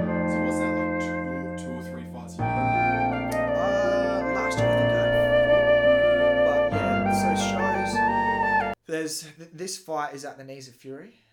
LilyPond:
<<
  \new Staff \with { instrumentName = "Flute" } { \time 6/8 \key bes \major \tempo 4. = 55 c''2~ c''8 r8 | g''4 f''16 ees''16 d''4 c''8 | d''2. | f''8 g''8 f''16 a''16 g''16 a''16 bes''8 a''16 f''16 | }
  \new Staff \with { instrumentName = "Harp" } { \time 6/8 \key bes \major << { r2. | bes,,16 c'16 f'16 a'16 d''16 a'16 d''16 c'16 f'16 a'16 d''16 a'16 | bes,,16 c'16 f'16 a'16 d''16 a'16 d''16 c'16 f'16 a'16 d''16 a'16 | g,,16 bes16 g'16 a'16 d''16 a'16 d''16 bes16 g'16 a'16 d''16 a'16 | } \\ { <f, a ees' g' d''>2.~ | <f, a ees' g' d''>2.~ | <f, a ees' g' d''>2. | r2. | } >> }
>>